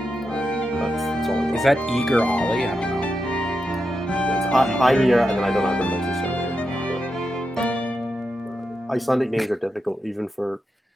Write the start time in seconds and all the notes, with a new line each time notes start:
Already playing: D2 D3 A#3 F4
0.11 F4
0.30 D3 A#4 G5
0.52 A#3
0.62 F5
0.72 D#2 D#4 G5
0.93 D#4 F4
1.14 A#2 G4
1.35 A#3
1.55 A#2 D#4 G4 A#5
1.76 D#4 C6
1.97 A#2 D6
2.18 A#3 C6
2.38 A#1 F4 A#5
2.60 F4 A5
2.81 F2 G4 G5
3.02 D4 A5
3.24 F2 F4 A#5
3.45 F4
3.65 F2 D4 F4
3.86 D4 D#4
4.08 B1 D4 F4 G5
4.29 F4
4.51 B2 D4 F5
4.73 D4
4.94 C2 D#4 A4 D#5
5.17 D#4
5.28 F5
5.37 G2 F4 G4 G5
5.58 C4 D#4
5.80 F2 D4 F4 A5
6.02 F4 G5
6.23 C3 C4 F5
6.46 C4
6.57 D#5
6.67 C3 F4 G4 D5
6.90 F4
7.01 C5
7.11 C3 F4 A4
7.34 C4
7.56 A#2 A#3 F4 A#4 D5 F5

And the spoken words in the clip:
um, that's, that's all I got. Is that Eager Ollie? I don't know. It's I, Iyer. Iyer, and then I don't know how to pronounce his surname. I surname. don't know. Uh, Icelandic names are difficult, even for